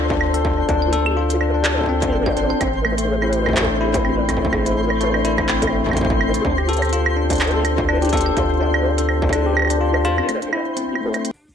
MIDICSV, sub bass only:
0, 0, Header, 1, 2, 480
1, 0, Start_track
1, 0, Key_signature, 0, "minor"
1, 0, Tempo, 480000
1, 687, Time_signature, 4, 2, 24, 8
1, 11313, End_track
2, 0, Start_track
2, 0, Title_t, "Sub bass"
2, 0, Program_c, 0, 38
2, 0, Note_on_c, 0, 38, 94
2, 630, Note_off_c, 0, 38, 0
2, 687, Note_on_c, 0, 38, 95
2, 2128, Note_on_c, 0, 33, 82
2, 2142, Note_off_c, 0, 38, 0
2, 2295, Note_off_c, 0, 33, 0
2, 2368, Note_on_c, 0, 33, 83
2, 2535, Note_off_c, 0, 33, 0
2, 2608, Note_on_c, 0, 33, 91
2, 4470, Note_off_c, 0, 33, 0
2, 4527, Note_on_c, 0, 33, 91
2, 6390, Note_off_c, 0, 33, 0
2, 6447, Note_on_c, 0, 38, 94
2, 8309, Note_off_c, 0, 38, 0
2, 8368, Note_on_c, 0, 38, 95
2, 10047, Note_on_c, 0, 40, 88
2, 10062, Note_off_c, 0, 38, 0
2, 10215, Note_off_c, 0, 40, 0
2, 11313, End_track
0, 0, End_of_file